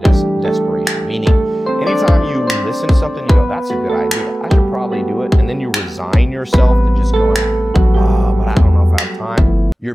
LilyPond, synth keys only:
\new Staff \with { instrumentName = "Synth keys" } { \time 4/4 \key a \dorian \tempo 4 = 74 << { <g g'>8 <a a'>4 <a a'>8 <c' c''>16 <d' d''>8. <c' c''>8. r16 | <b b'>8. <a a'>8. <g g'>4. r4 | <b b'>8. <a a'>8. <fis fis'>16 <g g'>4. r8. | } \\ { <e a d'>1 | r8 <a b fis'>4. <a b fis'>8 r4. | <g b c'>2.~ <g b c'>8 <f a b e'>8 | } >> }